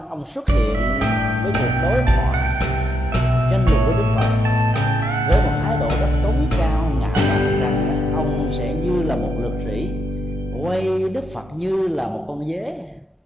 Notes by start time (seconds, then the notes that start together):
0.48 G1 G2 D5, kick, ride
0.75 E5
1.01 A1 A2 G5, cross-stick, ride
1.54 B1 B2 G5, cross-stick, ride
2.07 C2 C3 A5, kick, ride
2.34 G5
2.60 C2 C3, cross-stick, ride
3.12 B1 B2 E5, cross-stick, ride
3.67 A1 A2 C#5, kick, ride
3.92 E5
4.18 B2 G5, cross-stick, ride
4.45 A5
4.74 C#3 G5, cross-stick, ride
5.02 F#5
5.32 D2 D3, kick, ride
5.90 B1 B2, cross-stick, ride
6.51 A1 A2, cross-stick, ride
7.15 G1 G2 B2 D3 G3 B3 G4 G5, snare, china